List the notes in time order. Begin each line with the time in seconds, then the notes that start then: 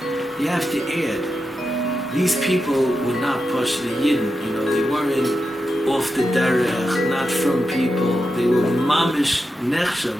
0.02 C#4 B4
0.30 E4
0.56 F#4
0.80 E4 C#5
1.07 F#4
1.32 E4
1.58 B3 D#5
1.85 C#4
2.11 G#4
2.36 C#4 C#5
2.62 G#4
2.88 C#4
3.14 C#4 B4
3.39 E4
3.65 G#4
3.90 E4 C#5
4.15 G#4
4.41 E4
4.66 C#4 G#4
4.91 G#4
5.19 E4
5.42 G#4
5.69 E4
5.94 G#4
6.19 F#3 A#4
6.46 C#4
6.71 E4
6.95 G#4 B4
7.22 E4
7.46 G#4
7.72 F#3 C#5
7.97 C#4
8.23 E4
8.52 G#4
8.78 E4
8.90 F#4
9.06 G#4